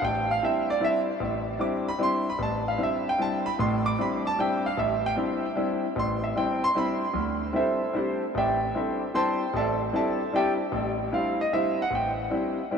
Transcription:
0.02 0.36 A1 medium
0.02 0.29 G5 medium
0.31 0.43 F5 medium
0.42 0.70 G3 medium
0.42 0.70 C4 soft
0.42 0.70 D4 soft
0.42 0.70 E4 medium
0.42 0.69 E5 medium
0.70 0.82 D5 medium
0.80 1.09 G3 medium
0.80 1.09 C4 soft
0.80 1.09 D4 soft
0.80 1.09 E4 medium
0.85 0.99 E5 medium
1.20 1.55 A1 medium
1.59 1.88 G3 medium
1.59 1.88 C4 soft
1.59 1.88 D4 soft
1.59 1.88 E4 medium
1.59 1.86 D6 medium
1.88 2.00 B5 medium
1.98 2.27 G3 medium
1.98 2.27 C4 soft
1.98 2.27 D4 soft
1.98 2.27 E4 medium
2.03 2.27 C6 medium
2.30 2.41 B5 medium
2.39 2.74 A1 medium
2.39 2.67 A5 medium
2.68 2.80 F5 medium
2.78 3.06 G3 medium
2.78 3.06 C4 soft
2.78 3.06 D4 soft
2.78 3.07 E4 medium
2.83 3.07 E5 medium
3.09 3.20 G5 medium
3.18 3.47 G3 medium
3.18 3.46 C4 soft
3.18 3.46 D4 medium
3.18 3.47 E4 medium
3.18 3.46 A5 medium
3.46 3.58 B5 medium
3.59 3.93 A1 medium
3.59 3.93 A2 medium
3.59 3.85 C6 medium
3.86 3.98 D6 loud
3.98 4.26 G3 medium
3.98 4.26 C4 soft
3.98 4.26 D4 soft
3.98 4.26 E4 medium
3.98 4.25 B5 medium
4.27 4.38 A5 medium
4.38 4.66 G3 medium
4.38 4.66 C4 medium
4.38 4.66 D4 medium
4.38 4.66 E4 medium
4.38 4.65 G5 medium
4.66 4.78 F5 medium
4.77 5.12 A1 medium
4.77 5.04 E5 medium
5.06 5.13 G5 loud
5.16 5.45 G3 medium
5.16 5.44 C4 soft
5.16 5.45 D4 soft
5.16 5.45 E4 medium
5.55 5.84 G3 medium
5.55 5.84 C4 medium
5.55 5.84 D4 medium
5.55 5.85 E4 medium
5.96 6.31 A1 medium
5.96 6.24 C6 medium
6.24 6.36 E5 medium
6.35 6.63 G3 medium
6.35 6.64 C4 soft
6.35 6.64 D4 medium
6.35 6.64 E4 medium
6.35 6.62 G5 medium
6.64 6.76 C6 loud
6.75 7.03 G3 medium
6.75 7.03 C4 soft
6.75 7.03 D4 medium
6.75 7.04 E4 medium
6.75 6.93 B5 medium
7.14 7.49 D2 medium
7.53 7.82 G3 medium
7.53 7.82 C4 soft
7.53 7.82 D4 soft
7.53 7.56 E4 medium
7.53 7.93 A4 medium
7.53 7.92 E5 medium
7.57 7.93 E4 medium
7.57 7.93 C5 medium
7.93 8.22 G3 soft
7.93 7.96 C4 soft
7.93 8.22 C4 soft
7.93 8.22 D4 soft
7.93 8.22 E4 medium
7.93 8.22 G4 soft
7.93 8.21 A4 soft
7.93 8.21 C5 medium
8.35 8.69 A1 medium
8.35 8.73 G4 medium
8.35 8.73 D5 medium
8.35 8.73 E5 medium
8.35 8.73 G5 medium
8.75 9.02 G3 soft
8.75 9.02 C4 soft
8.75 9.03 D4 soft
8.75 9.03 E4 medium
8.75 9.01 A4 soft
8.75 9.01 C5 soft
8.75 9.01 E5 medium
9.14 9.42 G3 soft
9.14 9.42 C4 soft
9.14 9.42 D4 soft
9.14 9.42 E4 medium
9.14 9.52 C5 medium
9.14 9.51 G5 medium
9.14 9.52 A5 medium
9.14 9.51 C6 medium
9.54 9.88 A1 medium
9.54 9.81 A4 medium
9.54 9.81 D5 medium
9.54 9.81 E5 medium
9.54 9.81 A5 medium
9.92 10.21 G3 medium
9.92 10.21 C4 soft
9.92 10.21 D4 soft
9.92 10.21 E4 medium
9.92 10.32 A4 medium
9.92 10.31 D5 medium
9.92 10.32 E5 medium
9.92 10.31 A5 medium
10.33 10.61 G3 medium
10.33 10.61 C4 soft
10.33 10.61 D4 soft
10.33 10.61 E4 medium
10.33 10.51 G4 medium
10.33 10.51 D5 medium
10.33 10.51 E5 medium
10.33 10.51 G5 medium
10.72 11.07 A1 medium
11.12 11.40 G3 soft
11.12 11.40 C4 soft
11.12 11.40 D4 soft
11.12 11.40 E4 medium
11.12 11.39 F5 medium
11.41 11.53 D#5 medium
11.53 11.80 G3 medium
11.53 11.80 C4 soft
11.53 11.80 D4 soft
11.53 11.81 E4 medium
11.53 11.78 E5 medium
11.82 11.93 F#5 medium
11.91 12.26 A1 medium
11.95 12.10 G5 medium
12.30 12.59 G3 medium
12.30 12.59 C4 soft
12.30 12.59 D4 soft
12.30 12.59 E4 medium
12.71 12.78 G3 medium
12.71 12.78 C4 soft
12.71 12.78 D4 soft
12.71 12.78 E4 medium

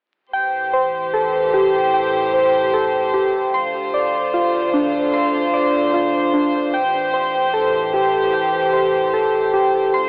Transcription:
0.34 3.50 A2 medium
0.34 3.50 E3 medium
0.34 3.50 G4 medium
0.34 3.50 C5 medium
0.34 1.92 G5 medium
0.74 2.32 C5 medium
1.14 2.72 A4 medium
1.54 3.12 G4 loud
1.94 3.54 G5 medium
2.34 3.54 C5 medium
2.74 3.54 A4 medium
3.14 3.54 G4 loud
3.54 6.70 D2 medium
3.54 6.70 D3 medium
3.54 6.70 F4 medium
3.54 9.90 C5 medium
3.54 5.12 C6 medium
3.94 5.52 D5 medium
4.34 5.92 F4 medium
4.74 6.32 D4 medium
5.14 6.74 C6 loud
5.54 6.74 D5 medium
5.94 6.74 F4 medium
6.33 6.74 D4 medium
6.74 9.90 A2 medium
6.74 9.90 E3 medium
6.74 9.90 G4 medium
6.74 8.32 G5 loud
7.14 8.72 C5 medium
7.54 9.12 A4 medium
7.94 9.52 G4 loud
8.34 9.94 G5 medium
8.74 9.94 C5 medium
9.14 9.94 A4 medium
9.54 9.94 G4 medium
9.94 10.09 D2 medium
9.94 10.09 D3 medium
9.94 10.09 F4 medium
9.94 10.09 C5 medium
9.94 10.09 C6 medium

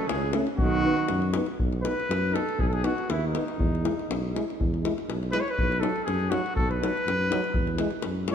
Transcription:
0.07 0.37 C#2 medium
0.07 0.33 C#3 medium
0.07 0.34 G#4 medium
0.07 davul high medium
0.33 0.44 A3 medium
0.33 0.47 C#4 medium
0.33 davul high medium
0.47 davul high soft
0.58 0.86 B1 medium
0.58 1.30 D#3 loud
0.58 1.29 F#4 loud
0.58 davul low medium
0.84 0.95 B3 medium
0.84 0.94 D#4 medium
0.97 davul high soft
1.08 1.37 F#2 medium
1.08 davul high medium
1.22 davul high soft
1.34 1.45 B3 medium
1.34 1.44 D#4 medium
1.34 davul high medium
1.46 davul high soft
1.60 1.87 B1 medium
1.60 davul low medium
1.73 davul high soft
1.82 1.95 B3 soft
1.82 1.93 D#4 medium
1.82 2.36 B4 medium
1.82 davul high medium
2.00 davul high soft
2.09 2.37 F#2 medium
2.09 davul high medium
2.32 2.44 B3 medium
2.32 2.42 D#4 medium
2.32 2.62 A4 medium
2.32 davul high medium
2.49 davul high soft
2.58 2.86 B1 medium
2.58 2.69 G#4 medium
2.58 davul low medium
2.68 2.75 A4 medium
2.73 2.86 G#4 medium
2.73 davul high soft
2.84 2.94 B3 medium
2.84 2.94 D#4 medium
2.84 3.12 F#4 medium
2.84 davul high medium
2.98 davul high soft
3.09 3.36 D#2 medium
3.09 3.26 E4 medium
3.09 davul high medium
3.27 4.46 D#4 medium
3.33 3.43 B3 medium
3.33 3.44 D#4 medium
3.33 davul high medium
3.48 davul high soft
3.58 3.85 E2 medium
3.58 davul low medium
3.75 davul high soft
3.83 3.93 G#3 medium
3.83 3.94 E4 medium
3.83 davul high medium
3.99 davul high soft
4.08 4.36 B1 medium
4.08 davul high medium
4.34 4.44 G#3 medium
4.34 4.44 E4 medium
4.34 davul high medium
4.50 davul high soft
4.59 4.86 E2 medium
4.59 davul low medium
4.74 davul high soft
4.84 4.93 G#3 medium
4.84 4.94 E4 medium
4.84 davul high medium
4.98 davul high soft
5.09 5.35 B1 medium
5.09 davul high medium
5.23 davul high soft
5.32 5.43 G#3 medium
5.32 5.42 E4 medium
5.32 5.42 B4 loud
5.32 davul high medium
5.40 5.52 C#5 medium
5.48 5.81 B4 medium
5.48 davul high soft
5.58 5.85 B1 medium
5.58 davul low medium
5.72 davul high soft
5.80 5.92 F#3 medium
5.80 5.91 D#4 medium
5.80 6.04 A4 medium
5.80 davul high medium
5.96 davul high soft
6.05 6.35 F#2 medium
6.05 6.32 G#4 medium
6.05 davul high medium
6.29 6.41 F#3 medium
6.29 6.40 D#4 medium
6.29 6.55 F#4 medium
6.29 davul high medium
6.46 davul high soft
6.55 6.83 B1 medium
6.55 6.71 A4 medium
6.55 davul low medium
6.71 7.92 B4 loud
6.71 davul high soft
6.81 6.91 F#3 medium
6.81 6.91 D#4 medium
6.81 davul high medium
6.97 davul high soft
7.06 7.33 F#2 medium
7.06 davul high medium
7.29 7.41 F#3 medium
7.29 7.39 D#4 medium
7.29 davul high medium
7.44 davul high soft
7.54 7.82 E2 medium
7.54 davul low medium
7.67 davul high soft
7.77 7.89 G#3 medium
7.77 7.87 E4 medium
7.77 davul high medium
7.91 davul high soft
8.02 8.32 F#2 medium
8.02 davul high medium
8.28 8.35 G#3 medium
8.28 8.35 E4 medium
8.28 8.35 C#5 medium
8.28 davul high medium

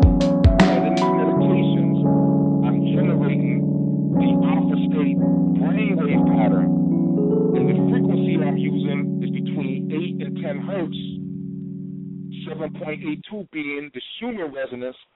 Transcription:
0.00 1.39 E3 medium
0.00 1.37 F#3 medium
0.00 1.39 B3 medium
0.00 1.39 C#4 medium
0.00 kick medium
0.20 0.44 C#5 medium
0.20 closed hi-hat medium
0.44 0.58 E5 medium
0.44 kick medium
0.59 0.96 E4 medium
0.59 0.95 F#5 medium
0.59 finger snap medium
0.59 snare loud
0.59 closed hi-hat medium
0.97 closed hi-hat medium
1.02 1.25 F#4 medium
1.02 1.37 B5 medium
1.25 1.62 E4 medium
1.36 1.77 D3 medium
1.36 1.77 F#3 medium
1.36 1.78 G#3 medium
1.40 1.79 C#4 medium
2.02 2.65 D3 medium
2.02 2.65 F#3 medium
2.02 2.66 G#3 medium
2.02 2.67 C#4 medium
2.93 4.04 D3 medium
2.93 4.05 F#3 medium
2.93 4.06 G#3 medium
2.98 4.07 D4 medium
4.12 4.92 E3 medium
4.12 4.93 F#3 medium
4.12 4.93 B3 medium
4.17 4.94 C#4 medium
5.17 5.81 E3 medium
5.17 5.81 F#3 medium
5.17 5.82 B3 medium
5.22 5.83 C#4 medium
6.11 7.21 E3 medium
6.11 7.22 F#3 medium
6.11 7.22 B3 medium
6.11 7.23 C#4 medium
6.91 7.15 E4 medium
7.17 7.30 G#4 soft
7.31 7.55 A4 medium
7.54 7.92 F#4 medium
7.61 10.93 D3 medium
7.67 10.99 F#3 medium
7.72 11.05 G#3 medium
7.78 11.10 C#4 medium

